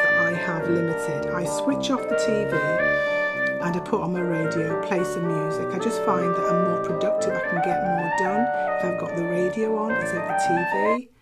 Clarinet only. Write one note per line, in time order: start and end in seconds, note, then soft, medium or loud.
0.00 0.32 D5 loud
0.32 0.51 C5 medium
0.55 0.61 C5 medium
0.60 1.42 A#4 medium
1.97 2.09 A4 medium
2.11 2.49 A#4 loud
2.52 2.81 C5 medium
2.79 3.61 D5 loud
4.15 4.24 C5 medium
4.23 4.31 A#4 medium
4.30 4.43 C5 medium
4.44 4.59 A#4 medium
4.57 4.70 A4 medium
4.70 4.82 G4 medium
4.97 5.26 F#4 medium
5.25 5.81 G4 medium
5.80 6.23 A4 medium
6.21 7.03 G4 medium
7.17 7.32 A4 medium
7.30 7.45 C5 medium
7.44 7.58 D5 medium
7.57 7.64 F#5 medium
7.63 7.71 G5 medium
7.70 7.86 F#5 medium
7.85 8.00 G5 medium
7.98 8.14 A5 medium
8.12 8.27 A#5 medium
8.26 8.69 F#5 medium
8.67 9.00 D#5 loud
9.00 9.10 D#5 medium
9.08 9.62 D5 medium
9.89 10.04 C5 medium
10.02 10.18 D5 medium
10.17 10.31 D#5 medium
10.29 10.59 G5 medium
10.57 10.72 A5 medium
10.71 10.87 A#5 medium
10.85 10.98 C6 loud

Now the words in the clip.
that I have limited. I switch off the TV and I put on my radio, play some music. I just find that I'm more productive, I can get more done if I've got the radio on instead of the TV.